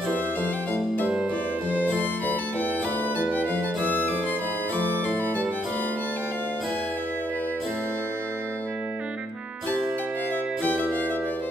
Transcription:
<<
  \new Staff \with { instrumentName = "Violin" } { \time 6/8 \key c \major \tempo 4. = 63 e''8 f''16 g''16 f''8 e''8 d''8 c''8 | \key a \minor c'''8 b''16 a''16 g''8 b''8 a''16 g''16 f''16 a''16 | e'''8 d'''16 c'''16 b''8 d'''8 c'''16 b''16 a''16 g''16 | b''8 a''16 g''16 f''8 gis''8 e''8 b'8 |
a'4. r4. | \key c \major a''8 g''16 f''16 e''8 g''16 e''16 f''16 e''16 d''16 c''16 | }
  \new Staff \with { instrumentName = "Oboe" } { \time 6/8 \key c \major c''4 r8 c''4. | \key a \minor a'4. b'4. | gis'4. a'4. | f'4. e'4. |
c'4. e'8 d'16 c'16 b8 | \key c \major e'4. g'4. | }
  \new Staff \with { instrumentName = "Harpsichord" } { \time 6/8 \key c \major <c' g' c''>2. | \key a \minor <a f' c''>4. <a f' d''>4. | <gis e' d''>4. <a f' c''>4. | <b f' d''>4. <b e' b'>4. |
<c' e' a'>2. | \key c \major <c' e' g'>4. <c' e' g'>4. | }
  \new Staff \with { instrumentName = "Harpsichord" } { \clef bass \time 6/8 \key c \major e,8 f,8 a,8 g,8 e,8 f,8 | \key a \minor f,8 d,8 e,8 d,8 e,8 f,8 | e,8 f,8 gis,8 f,8 a,8 g,8 | d,4. e,4. |
a,2~ a,8 r8 | \key c \major c4. e,4. | }
  \new Staff \with { instrumentName = "Bassoon" } { \clef bass \time 6/8 \key c \major e,8 f,8 a,8 g,8 e,8 f,8 | \key a \minor f,8 d,8 e,8 d,8 e,8 f,8 | e,8 f,8 gis,8 f,8 a,8 g,8 | d,4. e,4. |
a,2~ a,8 r8 | \key c \major c4. e,4. | }
>>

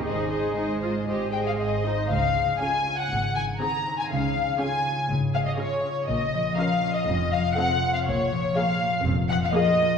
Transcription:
<<
  \new Staff \with { instrumentName = "Violin section" } { \time 4/4 \key aes \major \tempo 4 = 121 aes'2~ aes'8 g''16 f''16 ees''4 | \key des \major f''4 aes''8. ges''8. aes''8 bes''8. aes''16 | f''4 aes''4 r8 f''16 ees''16 des''4 | ees''4 f''8. ees''8. f''8 ges''8. f''16 |
des''4 f''4 r8 ges''16 f''16 ees''4 | }
  \new Staff \with { instrumentName = "Violin section" } { \time 4/4 \key aes \major << { r2 r8 g''16 f''16 ees''4 | \key des \major f''4 aes''8. ges''8. aes''8 bes''8. aes''16 | f''4 aes''4 r8 f''16 ees''16 des''4 | ees''4 f''8. ees''8. f''8 ges''8. f''16 |
des''4 f''4 r8 ges''16 f''16 ees''4 | } \\ { <c'' ees''>8 <c'' ees''>8 <c'' ees''>8 <c'' ees''>8 <c'' ees''>8 <c'' ees''>8 <c'' ees''>8 <c'' ees''>8 | r1 | r1 | r1 |
r1 | } >> }
  \new Staff \with { instrumentName = "Viola section" } { \time 4/4 \key aes \major <ees' aes'>8 <ees' aes'>8 ees'8 f'8 g'8 aes'4 ees'8 | \key des \major r4 <des' aes'>4 r4 <c' aes'>4 | r4 <des' aes'>4 r4 <des' aes'>4 | r4 <des' bes'>4 r4 <c' a'>4 |
r4 <bes aes'>4 r4 <bes aes'>4 | }
  \new Staff \with { instrumentName = "Harp" } { \time 4/4 \key aes \major <aes, c' ees' aes'>1~ | \key des \major <aes, c' ees' aes'>1 | r1 | r1 |
r1 | }
  \new Staff \with { instrumentName = "Harp" } { \time 4/4 \key aes \major r1 | \key des \major des8 aes8 f'8 des'8 aes,8 ees8 ees'8 c'8 | des8 aes8 f'8 des'8 des8 aes8 f'8 des'8 | bes,8 f8 f'8 des'8 f,8 c8 f'8 c'8 |
bes,8 f8 f'8 bes8 bes,8 f8 f'8 bes8 | }
  \new Staff \with { instrumentName = "Cello section" } { \clef bass \time 4/4 \key aes \major aes2. r4 | \key des \major des,4 r4 aes,4 r4 | des4 r4 aes,4 r4 | bes,4 r4 f,4 r4 |
bes,4 r4 f,4 r4 | }
  \new Staff \with { instrumentName = "Double bass section" } { \clef bass \time 4/4 \key aes \major aes,,4 aes,,4 aes,,4 aes,,4 | \key des \major des,4 r4 aes,,4 r4 | des,4 r4 aes,,4 r4 | bes,,4 r4 f,,4 r4 |
bes,,4 r4 f,,4 r4 | }
>>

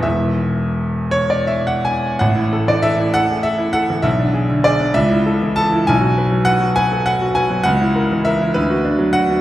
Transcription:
\new Staff \with { instrumentName = "Grand piano" } { \time 6/8 \key a \major \tempo 4. = 66 << { e''4. cis''16 d''16 e''16 fis''16 gis''8 | fis''8. d''16 e''8 fis''8 e''8 fis''8 | e''4 d''8 e''4 a''8 | gis''4 fis''8 gis''8 fis''8 gis''8 |
fis''4 e''8 b'4 fis''8 | } \\ { <e,, e, e b gis'>2. | a,,16 e'16 a'16 e16 a'16 e'16 a'16 gis'16 a'16 e'16 a'16 e16 | b,,16 d'16 gis'16 d16 gis'16 d'16 cis,16 e'16 a'16 e16 a'16 e'16 | b,,16 fis'16 b'16 fis16 b'16 fis'16 b'16 a'16 b'16 fis'16 b'16 fis16 |
cis,16 e'16 ais'16 e16 ais'16 e'16 d,16 fis'16 d'16 fis16 fis'16 d'16 | } >> }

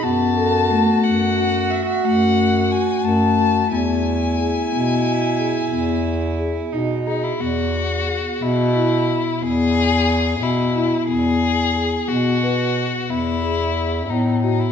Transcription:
<<
  \new Staff \with { instrumentName = "Violin" } { \time 11/8 \key e \major \tempo 4 = 90 a''4. fis''4 e''8 fis''4 gis''8 a''4 | gis''1~ gis''8 r8 dis'16 e'16 | fis'4. e'4. gis'4. e'4 | gis'4. fis'4. e'4. dis'8 dis'16 e'16 | }
  \new Staff \with { instrumentName = "Cello" } { \time 11/8 \key e \major fis'1~ fis'4. | e'1~ e'8 dis'4 | r1 r4. | r1 r4. | }
  \new Staff \with { instrumentName = "Marimba" } { \time 11/8 \key e \major b8 a'8 a4 fis'4 a4 fis'8 a8 fis'8 | b4 gis'8 b4 gis'8 b4 gis'8 dis'8 gis'8 | b4 gis'8 b8 e'4 b8 gis'4 b8 e'8 | b4 gis'8 b8 b'4 b8 gis'4 b8 fis'8 | }
  \new Staff \with { instrumentName = "Bass clarinet" } { \clef bass \time 11/8 \key e \major fis,4. fis,4. fis,4. fis,4 | e,4. b,4. e,4. b,4 | e,4. b,4. e,4. b,4 | e,4. b,4. e,4. a,4 | }
>>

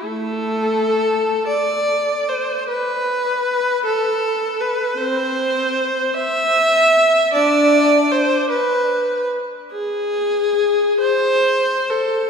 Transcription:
\new Staff \with { instrumentName = "Viola" } { \time 6/8 \key a \dorian \tempo 4. = 50 <a a'>4. d''4 c''8 | b'4. a'4 b'8 | \key c \major <c' c''>4. e''4. | <d' d''>4 c''8 b'4 r8 |
gis'4. c''4 a'8 | }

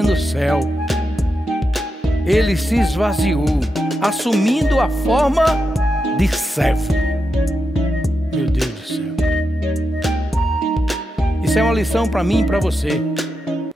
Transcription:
<<
  \new Staff \with { instrumentName = "Flute" } { \time 4/4 \key gis \minor \tempo 4 = 105 dis''16 r8 g''16 r16 gis''16 gis''16 r8. g''16 r16 gis''16 r16 e''16 r16 | dis''16 r8 g''16 r16 gis''16 gis''16 r8. g''16 r16 gis''16 r16 e''16 r16 | dis''8 r16 cis''16 r16 dis''16 g''16 r16 gis''8. r16 gis''16 r16 g''16 r16 | dis''8 r16 cis''16 r8 e''16 dis''16 r2 |
dis''8 r16 cis''16 r16 dis''16 g''16 r16 ais''8. r16 ais''16 r16 g''16 r16 | dis''8 r16 cis''16 r8 e''16 dis''16 r2 | }
  \new Staff \with { instrumentName = "Synth pluck" } { \time 4/4 \key gis \minor <g ais dis'>8. <g ais dis'>8. <g ais dis'>8 r8 <g ais dis'>16 r8. <g ais dis'>16 r16 | <e cis' dis'>8. <e cis' dis'>8. <e cis' dis'>8 r8 <e cis' dis'>16 r8. <e cis' dis'>16 r16 | <gis b dis'>8. <gis b dis'>8. <gis b dis'>8 r8 <gis b dis'>16 r8. <gis b dis'>16 r16 | <e cis' dis'>8. <e cis' dis'>8. <e cis' dis'>8 r8 <e cis' dis'>16 r8. <e cis' dis'>16 r16 |
<g ais dis'>8. <g ais dis'>8. <g ais dis'>8 r8 <g ais dis'>16 r8. <g ais dis'>16 r16 | <e cis' dis'>8. <e cis' dis'>8. <e cis' dis'>8 r8 <e cis' dis'>16 r8. <e cis' dis'>16 r16 | }
  \new Staff \with { instrumentName = "808-style bass" } { \clef bass \time 4/4 \key gis \minor dis,4. cis,8 dis,8 r4 dis,8 | cis,4. b,,8 cis,8 r4. | gis,,4. g,,8 gis,,8 r4 gis,,8 | cis,4. b,,8 cis,8 r4. |
dis,4. cis,8 dis,8 r4 dis,8 | cis,4. b,,8 cis,8 r4. | }
  \new DrumStaff \with { instrumentName = "Drums" } \drummode { \time 4/4 <hh bd>4 hh8 <hc sn>8 <hh bd>8. bd16 <hc hh sn>8 bd8 | <hh bd>8. bd16 hh4 <hh bd sn>16 sn16 sn16 sn16 <hh sn>16 sn16 sn16 sn16 | <hh bd>4 hh8 <hc sn>8 <hh bd>8. bd16 <hc hh sn>8 bd8 | <hh bd>8. bd16 hh4 hh8. bd16 <hc hh sn>4 |
<hh bd>4 hh8 <hc sn>8 <hh bd>8. bd16 <hc hh sn>8 bd8 | hh4 hh4 hh8 sn8 <hc hh sn>4 | }
>>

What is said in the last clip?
no céu. Ele se esvaziou, assumindo a forma de servo. Meu Deus do céu. Isso é uma lição para mim e para você.